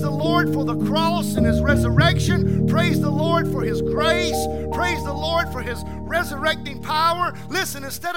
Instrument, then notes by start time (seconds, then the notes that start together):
felt piano
Already playing: D#3 G#3 A#3 D#4 D#5
0.24 A#3 D#4
0.80 G#3
1.37 D#2 D#5
1.68 A#2
1.97 D#3
2.28 G3
2.59 A#3
2.91 D#4
3.26 G4
3.61 A#4
3.97 D#5
4.32 G5
4.72 A#5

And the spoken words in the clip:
the Lord for the cross and his resurrection. Praise the Lord for his grace. Praise the Lord for his resurrecting power. Listen, instead